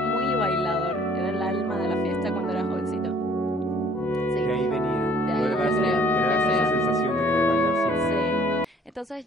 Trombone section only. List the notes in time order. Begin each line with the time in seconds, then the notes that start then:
Already playing: D4
0.17 B3
0.55 A3
0.92 B3
1.31 A3
1.69 E4
2.08 D4
3.19 C#4
3.57 D4
3.96 F#4
4.71 E4
5.12 D4
5.54 F#4
7.09 E4
7.88 D4
8.31 C#4